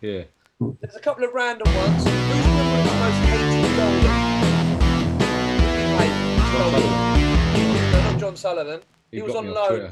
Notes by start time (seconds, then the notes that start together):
1.65 E1 E2 E3, kick, open hi-hat
1.84 E1 E2
2.04 B1 B2 B3, snare, open hi-hat
2.45 E2 E3 E4, kick, open hi-hat
2.84 G1 G2 G3, snare, open hi-hat
3.23 D2 D3 D4, kick, open hi-hat
3.62 E1 E2 E3, snare, open hi-hat
4.02 A#1 A#2 A#3, kick, open hi-hat
4.41 E1 E2 E3, snare, open hi-hat
4.60 E1 E2
4.80 E1 E2 E3, kick, open hi-hat
5.00 E1 E2
5.20 B1 B2 B3, snare, open hi-hat
5.59 E2 E3 E4, kick, open hi-hat
5.97 G1 G2 G3, snare, open hi-hat
6.37 A#1 A#2 A#3, kick, open hi-hat
6.77 snare, open hi-hat
7.15 D2 D3 D4, kick, open hi-hat
7.34 E1 E2 E3, kick
7.53 A1 A2 A3, snare, open hi-hat
7.73 G1 G2 G3, snare
7.92 E1 E2 B2 E3, kick, crash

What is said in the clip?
Yeah. There's a couple of random ones. Who's Wimbledon's most hated goalie? Who do we hate? Which John goalie? Sullivan. No, not John Sullivan. He, He was on loan Twitter.